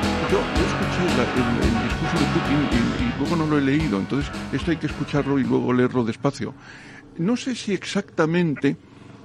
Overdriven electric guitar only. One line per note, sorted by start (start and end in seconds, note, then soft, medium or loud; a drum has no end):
0.01 0.54 E2 medium
0.01 0.54 B2 medium
0.01 0.25 E3 loud
0.01 0.27 G#3 loud
0.01 0.28 B3 loud
0.05 0.30 G#4 loud
0.27 0.44 E3 medium
0.27 0.42 G#3 medium
0.27 0.41 B3 medium
0.31 0.39 G#4 medium
0.40 0.55 G#3 medium
0.40 0.54 B3 medium
0.40 0.53 G#4 medium
0.45 0.55 E3 medium
0.54 1.05 F#2 loud
0.54 1.06 C#3 loud
0.54 0.97 F#3 loud
0.54 0.95 A#3 loud
0.54 0.94 C#4 loud
0.58 0.92 F#4 loud
0.93 1.08 A#3 medium
0.93 1.09 C#4 medium
0.93 1.09 F#4 medium
0.98 1.07 F#3 medium
1.06 1.62 F#2 medium
1.06 1.63 C#3 medium
1.06 1.33 F#3 loud
1.06 1.34 A#3 loud
1.06 1.36 C#4 medium
1.10 1.37 F#4 loud
1.34 1.49 F#3 medium
1.34 1.49 A#3 medium
1.34 1.49 C#4 medium
1.39 1.48 F#4 medium
1.50 muted overdriven electric guitar stroke medium
1.75 1.90 A#3 medium
1.75 1.90 C#4 medium
1.75 1.90 F#4 medium
1.80 1.89 F#3 medium
1.91 muted overdriven electric guitar stroke soft
2.04 2.17 F#3 medium
2.04 2.17 A#3 medium
2.04 2.18 C#4 medium
2.04 2.19 F#4 medium
2.16 2.70 F#2 medium
2.16 2.71 C#3 medium
2.16 2.44 F#3 loud
2.16 2.45 A#3 loud
2.16 2.46 C#4 loud
2.16 2.47 F#4 loud
2.45 2.61 F#3 medium
2.45 2.59 A#3 medium
2.45 2.58 C#4 medium
2.45 2.57 F#4 medium
2.58 2.72 A#3 medium
2.58 2.71 C#4 medium
2.58 2.70 F#4 medium
2.62 2.72 F#3 medium
2.73 2.99 F#2 loud
3.00 3.13 C3 loud
3.13 3.35 F#2 medium
3.40 3.52 F#2 medium
3.54 3.76 F#2 medium
4.21 4.61 F#2 medium
4.63 4.76 E3 loud
4.77 muted overdriven electric guitar stroke medium
4.90 5.16 F#2 loud
5.18 5.30 C3 loud
5.31 5.53 F#2 medium
5.57 5.70 F#2 medium
5.71 5.93 F#2 medium
6.39 6.52 F#2 medium
6.51 6.78 B2 medium
6.80 7.06 F#2 loud